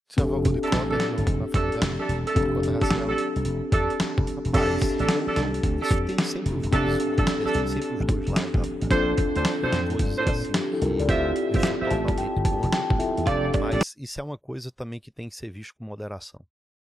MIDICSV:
0, 0, Header, 1, 8, 480
1, 0, Start_track
1, 0, Key_signature, -1, "major"
1, 0, Tempo, 545455
1, 158, Time_signature, 4, 2, 24, 8
1, 12170, End_track
2, 0, Start_track
2, 0, Title_t, "Horn section"
2, 0, Program_c, 0, 61
2, 553, Note_on_c, 0, 62, 70
2, 555, Note_on_c, 0, 67, 67
2, 559, Note_on_c, 0, 69, 81
2, 694, Note_off_c, 0, 62, 0
2, 695, Note_off_c, 0, 67, 0
2, 697, Note_off_c, 0, 69, 0
2, 793, Note_on_c, 0, 62, 76
2, 796, Note_on_c, 0, 67, 67
2, 798, Note_on_c, 0, 69, 82
2, 934, Note_off_c, 0, 62, 0
2, 935, Note_off_c, 0, 67, 0
2, 936, Note_off_c, 0, 69, 0
2, 1354, Note_on_c, 0, 62, 74
2, 1356, Note_on_c, 0, 67, 67
2, 1360, Note_on_c, 0, 69, 85
2, 1544, Note_off_c, 0, 62, 0
2, 1545, Note_off_c, 0, 67, 0
2, 1547, Note_off_c, 0, 69, 0
2, 1753, Note_on_c, 0, 62, 73
2, 1756, Note_on_c, 0, 67, 65
2, 1758, Note_on_c, 0, 69, 77
2, 1894, Note_off_c, 0, 62, 0
2, 1895, Note_off_c, 0, 67, 0
2, 1896, Note_off_c, 0, 69, 0
2, 1993, Note_on_c, 0, 62, 74
2, 1996, Note_on_c, 0, 67, 71
2, 1999, Note_on_c, 0, 69, 82
2, 2134, Note_off_c, 0, 62, 0
2, 2135, Note_off_c, 0, 67, 0
2, 2137, Note_off_c, 0, 69, 0
2, 2471, Note_on_c, 0, 62, 76
2, 2474, Note_on_c, 0, 67, 71
2, 2477, Note_on_c, 0, 69, 83
2, 2613, Note_off_c, 0, 62, 0
2, 2614, Note_off_c, 0, 67, 0
2, 2616, Note_off_c, 0, 69, 0
2, 2712, Note_on_c, 0, 62, 79
2, 2715, Note_on_c, 0, 67, 74
2, 2716, Note_on_c, 0, 69, 91
2, 2853, Note_off_c, 0, 62, 0
2, 2855, Note_off_c, 0, 67, 0
2, 2855, Note_off_c, 0, 69, 0
2, 3274, Note_on_c, 0, 62, 80
2, 3277, Note_on_c, 0, 67, 70
2, 3279, Note_on_c, 0, 69, 88
2, 3464, Note_off_c, 0, 62, 0
2, 3465, Note_off_c, 0, 67, 0
2, 3466, Note_off_c, 0, 69, 0
2, 3995, Note_on_c, 0, 62, 98
2, 3998, Note_on_c, 0, 67, 88
2, 3999, Note_on_c, 0, 69, 104
2, 4184, Note_off_c, 0, 62, 0
2, 4186, Note_off_c, 0, 67, 0
2, 4186, Note_off_c, 0, 69, 0
2, 4394, Note_on_c, 0, 62, 78
2, 4397, Note_on_c, 0, 67, 70
2, 4398, Note_on_c, 0, 69, 84
2, 4534, Note_off_c, 0, 62, 0
2, 4536, Note_off_c, 0, 67, 0
2, 4536, Note_off_c, 0, 69, 0
2, 4633, Note_on_c, 0, 62, 81
2, 4636, Note_on_c, 0, 67, 75
2, 4637, Note_on_c, 0, 69, 85
2, 4774, Note_off_c, 0, 62, 0
2, 4775, Note_off_c, 0, 67, 0
2, 4776, Note_off_c, 0, 69, 0
2, 5112, Note_on_c, 0, 62, 77
2, 5113, Note_on_c, 0, 67, 73
2, 5118, Note_on_c, 0, 69, 83
2, 5253, Note_off_c, 0, 62, 0
2, 5254, Note_off_c, 0, 67, 0
2, 5256, Note_off_c, 0, 69, 0
2, 5916, Note_on_c, 0, 62, 98
2, 5918, Note_on_c, 0, 67, 87
2, 5922, Note_on_c, 0, 69, 109
2, 6105, Note_off_c, 0, 62, 0
2, 6106, Note_off_c, 0, 67, 0
2, 6108, Note_off_c, 0, 69, 0
2, 6316, Note_on_c, 0, 62, 75
2, 6317, Note_on_c, 0, 67, 70
2, 6320, Note_on_c, 0, 69, 85
2, 6455, Note_off_c, 0, 62, 0
2, 6456, Note_off_c, 0, 67, 0
2, 6457, Note_off_c, 0, 69, 0
2, 6556, Note_on_c, 0, 62, 77
2, 6558, Note_on_c, 0, 67, 73
2, 6561, Note_on_c, 0, 69, 88
2, 6695, Note_off_c, 0, 62, 0
2, 6696, Note_off_c, 0, 67, 0
2, 6698, Note_off_c, 0, 69, 0
2, 7837, Note_on_c, 0, 62, 91
2, 7840, Note_on_c, 0, 69, 85
2, 7842, Note_on_c, 0, 72, 108
2, 8025, Note_off_c, 0, 62, 0
2, 8026, Note_off_c, 0, 69, 0
2, 8028, Note_off_c, 0, 72, 0
2, 8232, Note_on_c, 0, 62, 76
2, 8235, Note_on_c, 0, 69, 66
2, 8238, Note_on_c, 0, 72, 90
2, 8373, Note_off_c, 0, 62, 0
2, 8375, Note_off_c, 0, 69, 0
2, 8376, Note_off_c, 0, 72, 0
2, 8473, Note_on_c, 0, 62, 80
2, 8476, Note_on_c, 0, 69, 74
2, 8478, Note_on_c, 0, 72, 89
2, 8614, Note_off_c, 0, 62, 0
2, 8615, Note_off_c, 0, 69, 0
2, 8616, Note_off_c, 0, 72, 0
2, 8953, Note_on_c, 0, 62, 75
2, 8955, Note_on_c, 0, 69, 71
2, 8959, Note_on_c, 0, 72, 86
2, 9094, Note_off_c, 0, 62, 0
2, 9095, Note_off_c, 0, 69, 0
2, 9097, Note_off_c, 0, 72, 0
2, 9753, Note_on_c, 0, 65, 93
2, 9755, Note_on_c, 0, 67, 88
2, 9757, Note_on_c, 0, 72, 87
2, 9759, Note_on_c, 0, 76, 111
2, 9943, Note_off_c, 0, 65, 0
2, 9944, Note_off_c, 0, 67, 0
2, 9945, Note_off_c, 0, 72, 0
2, 9946, Note_off_c, 0, 76, 0
2, 10153, Note_on_c, 0, 65, 74
2, 10155, Note_on_c, 0, 67, 72
2, 10157, Note_on_c, 0, 72, 71
2, 10159, Note_on_c, 0, 76, 83
2, 10294, Note_off_c, 0, 65, 0
2, 10295, Note_off_c, 0, 67, 0
2, 10296, Note_off_c, 0, 72, 0
2, 10297, Note_off_c, 0, 76, 0
2, 10391, Note_on_c, 0, 65, 81
2, 10393, Note_on_c, 0, 67, 73
2, 10395, Note_on_c, 0, 72, 70
2, 10396, Note_on_c, 0, 76, 88
2, 10533, Note_off_c, 0, 65, 0
2, 10534, Note_off_c, 0, 67, 0
2, 10535, Note_off_c, 0, 72, 0
2, 10535, Note_off_c, 0, 76, 0
2, 11674, Note_on_c, 0, 67, 101
2, 11676, Note_on_c, 0, 69, 92
2, 11679, Note_on_c, 0, 74, 104
2, 11864, Note_off_c, 0, 67, 0
2, 11865, Note_off_c, 0, 69, 0
2, 11866, Note_off_c, 0, 74, 0
2, 12073, Note_on_c, 0, 67, 77
2, 12075, Note_on_c, 0, 69, 71
2, 12078, Note_on_c, 0, 74, 81
2, 12170, Note_off_c, 0, 67, 0
2, 12170, Note_off_c, 0, 69, 0
2, 12170, Note_off_c, 0, 74, 0
2, 12170, End_track
3, 0, Start_track
3, 0, Title_t, "Tine electric piano"
3, 0, Program_c, 1, 4
3, 148, Note_on_c, 1, 60, 77
3, 155, Note_on_c, 1, 62, 67
3, 161, Note_on_c, 1, 67, 64
3, 168, Note_on_c, 1, 69, 78
3, 328, Control_c, 1, 64, 127
3, 2037, Note_off_c, 1, 60, 0
3, 2041, Note_off_c, 1, 62, 0
3, 2044, Note_off_c, 1, 67, 0
3, 2047, Note_off_c, 1, 69, 0
3, 2067, Note_on_c, 1, 60, 73
3, 2073, Note_on_c, 1, 62, 69
3, 2080, Note_on_c, 1, 67, 69
3, 2087, Note_on_c, 1, 69, 79
3, 3957, Note_off_c, 1, 60, 0
3, 3960, Note_off_c, 1, 62, 0
3, 3964, Note_off_c, 1, 67, 0
3, 3967, Note_off_c, 1, 69, 0
3, 3988, Note_on_c, 1, 60, 75
3, 3995, Note_on_c, 1, 62, 67
3, 4002, Note_on_c, 1, 67, 64
3, 4007, Control_c, 1, 64, 0
3, 4009, Note_on_c, 1, 69, 80
3, 4170, Control_c, 1, 64, 127
3, 5877, Note_off_c, 1, 60, 0
3, 5881, Note_off_c, 1, 62, 0
3, 5884, Note_off_c, 1, 67, 0
3, 5888, Note_off_c, 1, 69, 0
3, 5908, Note_on_c, 1, 60, 81
3, 5915, Note_on_c, 1, 62, 70
3, 5923, Note_on_c, 1, 67, 64
3, 5929, Note_on_c, 1, 69, 84
3, 7798, Note_off_c, 1, 60, 0
3, 7801, Note_off_c, 1, 62, 0
3, 7805, Note_off_c, 1, 67, 0
3, 7808, Note_off_c, 1, 69, 0
3, 7830, Note_on_c, 1, 60, 75
3, 7836, Note_on_c, 1, 62, 69
3, 7843, Note_on_c, 1, 65, 68
3, 7850, Control_c, 1, 64, 0
3, 7851, Note_on_c, 1, 69, 83
3, 8012, Control_c, 1, 64, 127
3, 9248, Note_off_c, 1, 62, 0
3, 9251, Note_off_c, 1, 65, 0
3, 9256, Note_off_c, 1, 69, 0
3, 9279, Note_on_c, 1, 67, 61
3, 9285, Note_on_c, 1, 62, 50
3, 9429, Note_off_c, 1, 67, 0
3, 9431, Note_off_c, 1, 62, 0
3, 9438, Note_on_c, 1, 69, 67
3, 9444, Note_on_c, 1, 64, 56
3, 9515, Note_off_c, 1, 69, 0
3, 9518, Note_off_c, 1, 64, 0
3, 9521, Note_on_c, 1, 70, 63
3, 9526, Note_on_c, 1, 65, 53
3, 9669, Note_off_c, 1, 70, 0
3, 9672, Note_off_c, 1, 65, 0
3, 9680, Note_on_c, 1, 74, 70
3, 9685, Note_on_c, 1, 69, 60
3, 9718, Note_off_c, 1, 60, 0
3, 9750, Note_on_c, 1, 60, 72
3, 9758, Note_on_c, 1, 64, 67
3, 9764, Note_on_c, 1, 65, 71
3, 9769, Control_c, 1, 64, 0
3, 9771, Note_on_c, 1, 67, 85
3, 9906, Note_off_c, 1, 74, 0
3, 9908, Note_off_c, 1, 69, 0
3, 9929, Control_c, 1, 64, 127
3, 10476, Note_on_c, 1, 81, 63
3, 10700, Note_off_c, 1, 81, 0
3, 10719, Note_on_c, 1, 79, 69
3, 10941, Note_off_c, 1, 79, 0
3, 10955, Note_on_c, 1, 81, 71
3, 11179, Note_off_c, 1, 81, 0
3, 11195, Note_on_c, 1, 79, 66
3, 11400, Note_off_c, 1, 60, 0
3, 11404, Note_off_c, 1, 64, 0
3, 11407, Note_off_c, 1, 65, 0
3, 11411, Note_off_c, 1, 67, 0
3, 11419, Note_off_c, 1, 79, 0
3, 11429, Note_on_c, 1, 60, 52
3, 11432, Note_on_c, 1, 64, 49
3, 11433, Note_on_c, 1, 76, 60
3, 11435, Note_on_c, 1, 65, 49
3, 11439, Note_on_c, 1, 69, 60
3, 11654, Note_off_c, 1, 60, 0
3, 11658, Note_off_c, 1, 76, 0
3, 11664, Note_on_c, 1, 60, 71
3, 11671, Note_on_c, 1, 62, 67
3, 11675, Note_off_c, 1, 64, 0
3, 11675, Note_off_c, 1, 69, 0
3, 11676, Note_off_c, 1, 65, 0
3, 11679, Note_on_c, 1, 67, 67
3, 11686, Note_on_c, 1, 69, 82
3, 11689, Control_c, 1, 64, 0
3, 11839, Control_c, 1, 64, 127
3, 12170, Note_off_c, 1, 60, 0
3, 12170, Note_off_c, 1, 62, 0
3, 12170, Note_off_c, 1, 67, 0
3, 12170, Note_off_c, 1, 69, 0
3, 12170, End_track
4, 0, Start_track
4, 0, Title_t, "Clean electric guitar"
4, 0, Program_c, 2, 27
4, 11676, Note_on_c, 2, 65, 86
4, 11801, Note_off_c, 2, 65, 0
4, 11917, Note_on_c, 2, 62, 70
4, 12041, Note_off_c, 2, 62, 0
4, 12170, End_track
5, 0, Start_track
5, 0, Title_t, "Slap bass"
5, 0, Program_c, 3, 36
5, 159, Note_on_c, 3, 29, 97
5, 479, Note_off_c, 3, 29, 0
5, 642, Note_on_c, 3, 33, 88
5, 833, Note_off_c, 3, 33, 0
5, 1039, Note_on_c, 3, 31, 85
5, 1103, Note_off_c, 3, 31, 0
5, 1119, Note_on_c, 3, 29, 81
5, 1246, Note_off_c, 3, 29, 0
5, 1357, Note_on_c, 3, 41, 87
5, 1485, Note_off_c, 3, 41, 0
5, 1598, Note_on_c, 3, 29, 96
5, 1725, Note_off_c, 3, 29, 0
5, 1837, Note_on_c, 3, 28, 89
5, 1965, Note_off_c, 3, 28, 0
5, 2080, Note_on_c, 3, 29, 100
5, 2399, Note_off_c, 3, 29, 0
5, 2559, Note_on_c, 3, 33, 93
5, 2752, Note_off_c, 3, 33, 0
5, 2957, Note_on_c, 3, 36, 79
5, 3023, Note_off_c, 3, 36, 0
5, 3039, Note_on_c, 3, 29, 85
5, 3166, Note_off_c, 3, 29, 0
5, 3278, Note_on_c, 3, 41, 92
5, 3405, Note_off_c, 3, 41, 0
5, 3679, Note_on_c, 3, 29, 83
5, 3743, Note_off_c, 3, 29, 0
5, 3918, Note_on_c, 3, 28, 84
5, 3983, Note_off_c, 3, 28, 0
5, 3999, Note_on_c, 3, 29, 99
5, 4192, Note_off_c, 3, 29, 0
5, 4399, Note_on_c, 3, 33, 85
5, 4463, Note_off_c, 3, 33, 0
5, 4721, Note_on_c, 3, 36, 86
5, 4913, Note_off_c, 3, 36, 0
5, 4960, Note_on_c, 3, 38, 94
5, 5086, Note_off_c, 3, 38, 0
5, 5199, Note_on_c, 3, 41, 88
5, 5326, Note_off_c, 3, 41, 0
5, 5681, Note_on_c, 3, 29, 85
5, 5807, Note_off_c, 3, 29, 0
5, 5840, Note_on_c, 3, 28, 81
5, 5904, Note_off_c, 3, 28, 0
5, 5919, Note_on_c, 3, 29, 100
5, 6112, Note_off_c, 3, 29, 0
5, 6321, Note_on_c, 3, 33, 96
5, 6385, Note_off_c, 3, 33, 0
5, 6641, Note_on_c, 3, 36, 97
5, 6833, Note_off_c, 3, 36, 0
5, 7040, Note_on_c, 3, 33, 78
5, 7104, Note_off_c, 3, 33, 0
5, 7280, Note_on_c, 3, 29, 87
5, 7344, Note_off_c, 3, 29, 0
5, 7518, Note_on_c, 3, 33, 84
5, 7583, Note_off_c, 3, 33, 0
5, 7761, Note_on_c, 3, 33, 79
5, 7824, Note_off_c, 3, 33, 0
5, 7838, Note_on_c, 3, 34, 95
5, 8031, Note_off_c, 3, 34, 0
5, 8238, Note_on_c, 3, 38, 85
5, 8303, Note_off_c, 3, 38, 0
5, 8557, Note_on_c, 3, 41, 87
5, 8751, Note_off_c, 3, 41, 0
5, 8796, Note_on_c, 3, 43, 94
5, 8924, Note_off_c, 3, 43, 0
5, 9037, Note_on_c, 3, 46, 94
5, 9164, Note_off_c, 3, 46, 0
5, 9518, Note_on_c, 3, 36, 90
5, 9645, Note_off_c, 3, 36, 0
5, 9676, Note_on_c, 3, 37, 86
5, 9742, Note_off_c, 3, 37, 0
5, 9758, Note_on_c, 3, 38, 112
5, 9951, Note_off_c, 3, 38, 0
5, 10159, Note_on_c, 3, 43, 90
5, 10223, Note_off_c, 3, 43, 0
5, 10480, Note_on_c, 3, 33, 95
5, 10672, Note_off_c, 3, 33, 0
5, 10879, Note_on_c, 3, 31, 78
5, 10943, Note_off_c, 3, 31, 0
5, 11117, Note_on_c, 3, 29, 94
5, 11182, Note_off_c, 3, 29, 0
5, 11357, Note_on_c, 3, 33, 80
5, 11422, Note_off_c, 3, 33, 0
5, 11598, Note_on_c, 3, 40, 89
5, 11663, Note_off_c, 3, 40, 0
5, 11678, Note_on_c, 3, 29, 99
5, 11871, Note_off_c, 3, 29, 0
5, 12078, Note_on_c, 3, 33, 81
5, 12143, Note_off_c, 3, 33, 0
5, 12170, End_track
6, 0, Start_track
6, 0, Title_t, "Muted clean electric guitar strokes"
6, 11836, Note_on_c, 9, 29, 43
6, 11924, Note_off_c, 9, 29, 0
6, 12170, End_track
7, 0, Start_track
7, 0, Title_t, "Muted slap bass strokes"
7, 3523, Note_on_c, 9, 29, 46
7, 3611, Note_off_c, 9, 29, 0
7, 4637, Note_on_c, 9, 29, 46
7, 4725, Note_off_c, 9, 29, 0
7, 6561, Note_on_c, 9, 29, 48
7, 6649, Note_off_c, 9, 29, 0
7, 8477, Note_on_c, 9, 29, 45
7, 8565, Note_off_c, 9, 29, 0
7, 10399, Note_on_c, 9, 29, 46
7, 10487, Note_off_c, 9, 29, 0
7, 12170, End_track
8, 0, Start_track
8, 0, Title_t, "Drums"
8, 157, Note_on_c, 9, 36, 93
8, 157, Note_on_c, 9, 42, 70
8, 245, Note_off_c, 9, 36, 0
8, 245, Note_off_c, 9, 42, 0
8, 395, Note_on_c, 9, 42, 69
8, 399, Note_on_c, 9, 36, 91
8, 483, Note_off_c, 9, 42, 0
8, 487, Note_off_c, 9, 36, 0
8, 555, Note_on_c, 9, 42, 46
8, 636, Note_on_c, 9, 38, 103
8, 639, Note_off_c, 9, 42, 0
8, 639, Note_on_c, 9, 42, 68
8, 724, Note_off_c, 9, 38, 0
8, 727, Note_off_c, 9, 42, 0
8, 878, Note_on_c, 9, 42, 59
8, 879, Note_on_c, 9, 38, 71
8, 966, Note_off_c, 9, 42, 0
8, 967, Note_off_c, 9, 38, 0
8, 1036, Note_on_c, 9, 42, 44
8, 1116, Note_off_c, 9, 42, 0
8, 1116, Note_on_c, 9, 42, 65
8, 1117, Note_on_c, 9, 36, 79
8, 1204, Note_off_c, 9, 42, 0
8, 1205, Note_off_c, 9, 36, 0
8, 1357, Note_on_c, 9, 36, 92
8, 1357, Note_on_c, 9, 42, 75
8, 1445, Note_off_c, 9, 36, 0
8, 1445, Note_off_c, 9, 42, 0
8, 1515, Note_on_c, 9, 42, 43
8, 1599, Note_off_c, 9, 42, 0
8, 1599, Note_on_c, 9, 42, 68
8, 1600, Note_on_c, 9, 38, 104
8, 1687, Note_off_c, 9, 42, 0
8, 1688, Note_off_c, 9, 38, 0
8, 1842, Note_on_c, 9, 42, 61
8, 1930, Note_off_c, 9, 42, 0
8, 1997, Note_on_c, 9, 42, 52
8, 2077, Note_on_c, 9, 36, 94
8, 2078, Note_off_c, 9, 42, 0
8, 2078, Note_on_c, 9, 42, 74
8, 2165, Note_off_c, 9, 36, 0
8, 2166, Note_off_c, 9, 42, 0
8, 2317, Note_on_c, 9, 42, 72
8, 2405, Note_off_c, 9, 42, 0
8, 2475, Note_on_c, 9, 42, 49
8, 2478, Note_on_c, 9, 36, 92
8, 2556, Note_on_c, 9, 38, 107
8, 2559, Note_off_c, 9, 42, 0
8, 2559, Note_on_c, 9, 42, 66
8, 2566, Note_off_c, 9, 36, 0
8, 2644, Note_off_c, 9, 38, 0
8, 2647, Note_off_c, 9, 42, 0
8, 2799, Note_on_c, 9, 42, 61
8, 2887, Note_off_c, 9, 42, 0
8, 2956, Note_on_c, 9, 42, 44
8, 3035, Note_off_c, 9, 42, 0
8, 3035, Note_on_c, 9, 42, 65
8, 3123, Note_off_c, 9, 42, 0
8, 3275, Note_on_c, 9, 42, 75
8, 3276, Note_on_c, 9, 36, 104
8, 3363, Note_off_c, 9, 42, 0
8, 3364, Note_off_c, 9, 36, 0
8, 3434, Note_on_c, 9, 42, 42
8, 3518, Note_off_c, 9, 42, 0
8, 3518, Note_on_c, 9, 42, 73
8, 3519, Note_on_c, 9, 38, 98
8, 3606, Note_off_c, 9, 42, 0
8, 3607, Note_off_c, 9, 38, 0
8, 3676, Note_on_c, 9, 36, 96
8, 3759, Note_on_c, 9, 42, 67
8, 3764, Note_off_c, 9, 36, 0
8, 3847, Note_off_c, 9, 42, 0
8, 3915, Note_on_c, 9, 42, 49
8, 3997, Note_off_c, 9, 42, 0
8, 3997, Note_on_c, 9, 36, 100
8, 3997, Note_on_c, 9, 42, 77
8, 3997, Note_on_c, 9, 49, 80
8, 4085, Note_off_c, 9, 36, 0
8, 4085, Note_off_c, 9, 42, 0
8, 4085, Note_off_c, 9, 49, 0
8, 4236, Note_on_c, 9, 42, 71
8, 4239, Note_on_c, 9, 36, 90
8, 4324, Note_off_c, 9, 42, 0
8, 4327, Note_off_c, 9, 36, 0
8, 4394, Note_on_c, 9, 42, 46
8, 4475, Note_on_c, 9, 38, 110
8, 4477, Note_off_c, 9, 42, 0
8, 4477, Note_on_c, 9, 42, 69
8, 4563, Note_off_c, 9, 38, 0
8, 4565, Note_off_c, 9, 42, 0
8, 4719, Note_on_c, 9, 42, 65
8, 4720, Note_on_c, 9, 38, 68
8, 4807, Note_off_c, 9, 42, 0
8, 4808, Note_off_c, 9, 38, 0
8, 4877, Note_on_c, 9, 42, 45
8, 4958, Note_on_c, 9, 36, 83
8, 4959, Note_off_c, 9, 42, 0
8, 4959, Note_on_c, 9, 42, 65
8, 5046, Note_off_c, 9, 36, 0
8, 5047, Note_off_c, 9, 42, 0
8, 5198, Note_on_c, 9, 36, 102
8, 5199, Note_on_c, 9, 42, 68
8, 5286, Note_off_c, 9, 36, 0
8, 5287, Note_off_c, 9, 42, 0
8, 5357, Note_on_c, 9, 42, 45
8, 5441, Note_off_c, 9, 42, 0
8, 5441, Note_on_c, 9, 42, 67
8, 5442, Note_on_c, 9, 38, 108
8, 5529, Note_off_c, 9, 42, 0
8, 5530, Note_off_c, 9, 38, 0
8, 5683, Note_on_c, 9, 42, 71
8, 5771, Note_off_c, 9, 42, 0
8, 5839, Note_on_c, 9, 42, 54
8, 5919, Note_off_c, 9, 42, 0
8, 5919, Note_on_c, 9, 36, 97
8, 5919, Note_on_c, 9, 42, 80
8, 6007, Note_off_c, 9, 36, 0
8, 6007, Note_off_c, 9, 42, 0
8, 6158, Note_on_c, 9, 42, 75
8, 6246, Note_off_c, 9, 42, 0
8, 6315, Note_on_c, 9, 42, 47
8, 6319, Note_on_c, 9, 36, 92
8, 6397, Note_on_c, 9, 38, 104
8, 6399, Note_off_c, 9, 42, 0
8, 6399, Note_on_c, 9, 42, 76
8, 6407, Note_off_c, 9, 36, 0
8, 6485, Note_off_c, 9, 38, 0
8, 6487, Note_off_c, 9, 42, 0
8, 6638, Note_on_c, 9, 42, 68
8, 6726, Note_off_c, 9, 42, 0
8, 6796, Note_on_c, 9, 42, 43
8, 6878, Note_off_c, 9, 42, 0
8, 6878, Note_on_c, 9, 42, 68
8, 6966, Note_off_c, 9, 42, 0
8, 7117, Note_on_c, 9, 36, 98
8, 7117, Note_on_c, 9, 42, 74
8, 7205, Note_off_c, 9, 36, 0
8, 7205, Note_off_c, 9, 42, 0
8, 7275, Note_on_c, 9, 42, 45
8, 7358, Note_off_c, 9, 42, 0
8, 7358, Note_on_c, 9, 42, 77
8, 7359, Note_on_c, 9, 38, 111
8, 7446, Note_off_c, 9, 42, 0
8, 7447, Note_off_c, 9, 38, 0
8, 7517, Note_on_c, 9, 36, 94
8, 7600, Note_on_c, 9, 42, 68
8, 7605, Note_off_c, 9, 36, 0
8, 7688, Note_off_c, 9, 42, 0
8, 7757, Note_on_c, 9, 42, 52
8, 7837, Note_on_c, 9, 36, 105
8, 7838, Note_off_c, 9, 42, 0
8, 7838, Note_on_c, 9, 42, 70
8, 7925, Note_off_c, 9, 36, 0
8, 7926, Note_off_c, 9, 42, 0
8, 8074, Note_on_c, 9, 42, 70
8, 8079, Note_on_c, 9, 36, 94
8, 8162, Note_off_c, 9, 42, 0
8, 8167, Note_off_c, 9, 36, 0
8, 8232, Note_on_c, 9, 42, 48
8, 8314, Note_on_c, 9, 38, 105
8, 8316, Note_off_c, 9, 42, 0
8, 8316, Note_on_c, 9, 42, 73
8, 8402, Note_off_c, 9, 38, 0
8, 8404, Note_off_c, 9, 42, 0
8, 8557, Note_on_c, 9, 42, 64
8, 8558, Note_on_c, 9, 38, 68
8, 8645, Note_off_c, 9, 42, 0
8, 8646, Note_off_c, 9, 38, 0
8, 8713, Note_on_c, 9, 42, 42
8, 8793, Note_off_c, 9, 42, 0
8, 8793, Note_on_c, 9, 42, 70
8, 8795, Note_on_c, 9, 36, 83
8, 8881, Note_off_c, 9, 42, 0
8, 8883, Note_off_c, 9, 36, 0
8, 9035, Note_on_c, 9, 36, 95
8, 9035, Note_on_c, 9, 42, 76
8, 9123, Note_off_c, 9, 36, 0
8, 9123, Note_off_c, 9, 42, 0
8, 9192, Note_on_c, 9, 42, 45
8, 9276, Note_off_c, 9, 42, 0
8, 9276, Note_on_c, 9, 42, 78
8, 9277, Note_on_c, 9, 38, 104
8, 9364, Note_off_c, 9, 42, 0
8, 9365, Note_off_c, 9, 38, 0
8, 9519, Note_on_c, 9, 42, 69
8, 9607, Note_off_c, 9, 42, 0
8, 9675, Note_on_c, 9, 42, 49
8, 9757, Note_off_c, 9, 42, 0
8, 9757, Note_on_c, 9, 36, 106
8, 9757, Note_on_c, 9, 42, 72
8, 9845, Note_off_c, 9, 36, 0
8, 9845, Note_off_c, 9, 42, 0
8, 9995, Note_on_c, 9, 42, 68
8, 10083, Note_off_c, 9, 42, 0
8, 10153, Note_on_c, 9, 42, 46
8, 10158, Note_on_c, 9, 36, 92
8, 10236, Note_on_c, 9, 38, 107
8, 10238, Note_off_c, 9, 42, 0
8, 10238, Note_on_c, 9, 42, 74
8, 10246, Note_off_c, 9, 36, 0
8, 10324, Note_off_c, 9, 38, 0
8, 10326, Note_off_c, 9, 42, 0
8, 10476, Note_on_c, 9, 42, 67
8, 10564, Note_off_c, 9, 42, 0
8, 10633, Note_on_c, 9, 36, 85
8, 10634, Note_on_c, 9, 42, 42
8, 10714, Note_off_c, 9, 42, 0
8, 10714, Note_on_c, 9, 42, 66
8, 10721, Note_off_c, 9, 36, 0
8, 10802, Note_off_c, 9, 42, 0
8, 10956, Note_on_c, 9, 36, 95
8, 10956, Note_on_c, 9, 42, 73
8, 11044, Note_off_c, 9, 36, 0
8, 11044, Note_off_c, 9, 42, 0
8, 11113, Note_on_c, 9, 42, 44
8, 11197, Note_off_c, 9, 42, 0
8, 11197, Note_on_c, 9, 42, 72
8, 11198, Note_on_c, 9, 38, 102
8, 11285, Note_off_c, 9, 42, 0
8, 11286, Note_off_c, 9, 38, 0
8, 11356, Note_on_c, 9, 36, 102
8, 11439, Note_on_c, 9, 42, 66
8, 11444, Note_off_c, 9, 36, 0
8, 11527, Note_off_c, 9, 42, 0
8, 11593, Note_on_c, 9, 42, 50
8, 11675, Note_off_c, 9, 42, 0
8, 11675, Note_on_c, 9, 42, 75
8, 11676, Note_on_c, 9, 36, 108
8, 11763, Note_off_c, 9, 42, 0
8, 11764, Note_off_c, 9, 36, 0
8, 11912, Note_on_c, 9, 42, 74
8, 11917, Note_on_c, 9, 36, 98
8, 12000, Note_off_c, 9, 42, 0
8, 12005, Note_off_c, 9, 36, 0
8, 12070, Note_on_c, 9, 42, 45
8, 12158, Note_off_c, 9, 42, 0
8, 12170, End_track
0, 0, End_of_file